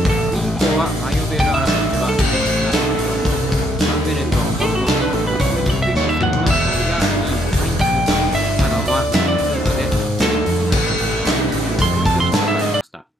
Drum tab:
CC |----------------|x---------------|----------------|x---------------|
HH |o-o-o-o-o-o-o-o-|--o-o-o-o-o-o-o-|o-o-o-o-o-o-----|--o-o-o-o-o-o-o-|
SD |----o-------o---|----o-------o---|----o-------o---|----o-------ooo-|
T2 |----------------|----------------|--------------o-|----------------|
FT |----------------|----------------|---------------o|----------------|
BD |o-------o-o-----|o-------o-o-----|o-------o-o-----|o-------o-o-----|

CC |----------------|x---------------|
HH |o-o-o-o-o-o-o-o-|--o-o-o-o-o-o-o-|
SD |----o-------o---|----o-------o-o-|
T2 |----------------|----------------|
FT |----------------|----------------|
BD |o-------o-o-----|o-------o-o-----|